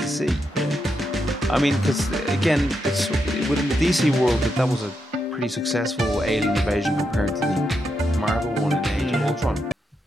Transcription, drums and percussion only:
0.00 snare, tambourine
0.14 closed hi-hat
0.28 kick, snare, closed hi-hat, tambourine
0.42 closed hi-hat
0.56 snare, open hi-hat, tambourine
0.71 snare, closed hi-hat
0.85 kick, snare, closed hi-hat, tambourine
0.99 snare, closed hi-hat
1.14 snare, open hi-hat, tambourine
1.28 snare, closed hi-hat
1.42 kick, snare, closed hi-hat, tambourine
1.56 snare, closed hi-hat
1.71 snare, open hi-hat, tambourine
1.85 snare, closed hi-hat
1.99 kick, snare, closed hi-hat, tambourine
2.13 snare, closed hi-hat
2.28 snare, open hi-hat
2.42 snare, closed hi-hat
2.56 kick, snare, closed hi-hat
2.71 snare, closed hi-hat
2.85 snare, open hi-hat, tambourine
2.99 snare, closed hi-hat
3.13 kick, snare, closed hi-hat, tambourine
3.28 snare, closed hi-hat
3.42 snare, open hi-hat, tambourine
3.56 snare, closed hi-hat
3.71 kick, snare, closed hi-hat, tambourine, shaker
3.85 snare, closed hi-hat, shaker
3.99 snare, open hi-hat, tambourine, shaker
4.13 snare, closed hi-hat, shaker
4.28 snare, closed hi-hat, tambourine, shaker
4.42 snare, closed hi-hat, shaker
4.56 open hi-hat, tambourine, shaker
4.71 closed hi-hat, shaker
5.99 kick, closed hi-hat, crash, tambourine, shaker
6.14 closed hi-hat, shaker
6.28 open hi-hat, tambourine, shaker
6.42 closed hi-hat, shaker
6.56 kick, clap, closed hi-hat, tambourine, shaker
6.71 closed hi-hat, shaker
6.85 open hi-hat, tambourine, shaker
6.99 closed hi-hat, shaker
7.13 kick, closed hi-hat, shaker
7.28 closed hi-hat, shaker
7.42 open hi-hat, tambourine, shaker
7.56 closed hi-hat, shaker
7.71 kick, clap, closed hi-hat, tambourine, shaker
7.85 closed hi-hat, shaker
7.99 open hi-hat, tambourine, shaker
8.14 closed hi-hat, shaker
8.28 kick, closed hi-hat, tambourine, shaker
8.42 closed hi-hat, shaker
8.56 open hi-hat, tambourine, shaker
8.71 closed hi-hat, shaker
8.85 kick, clap, closed hi-hat, tambourine, shaker
8.99 closed hi-hat, shaker
9.13 open hi-hat, tambourine, shaker
9.28 closed hi-hat, shaker
9.42 kick, closed hi-hat, shaker
9.56 closed hi-hat, shaker

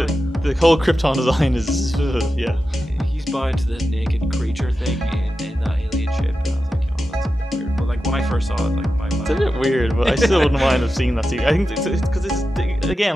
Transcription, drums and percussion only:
0.08 open hi-hat
0.35 kick
0.61 open hi-hat
0.88 kick
1.14 open hi-hat
1.41 kick
1.67 open hi-hat
1.94 kick
2.20 open hi-hat
2.47 kick
2.74 open hi-hat
3.00 kick
3.27 open hi-hat
3.53 kick
3.80 open hi-hat
4.06 kick
4.33 open hi-hat
4.59 kick
4.86 open hi-hat
5.12 kick
5.39 open hi-hat
5.66 kick
5.92 open hi-hat
6.19 kick
6.45 open hi-hat
6.72 kick
6.99 open hi-hat
7.25 kick
7.52 open hi-hat
7.78 kick
8.05 open hi-hat
8.31 kick
8.58 open hi-hat
8.84 kick
9.11 open hi-hat
9.37 kick
9.64 open hi-hat
9.90 kick
10.17 open hi-hat
10.43 kick
10.70 open hi-hat
10.97 kick
11.23 open hi-hat
11.50 kick
11.76 open hi-hat
12.03 kick
12.29 open hi-hat
12.56 kick
12.83 open hi-hat

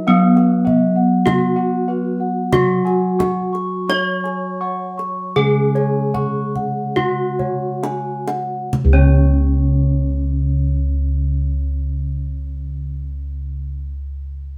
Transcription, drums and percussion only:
0.37 kendang slap
0.67 kendang low
1.27 kendang high, kendang low
2.53 kendang high, kendang low
2.87 kendang slap
3.20 kendang high, kendang low
3.55 kendang slap
3.90 kendang high
4.25 kendang slap
4.99 kendang slap
5.76 kendang slap
6.15 kendang low
6.56 kendang low
6.97 kendang low
7.39 kendang low
7.83 kendang high
8.28 kendang high
8.73 kendang low

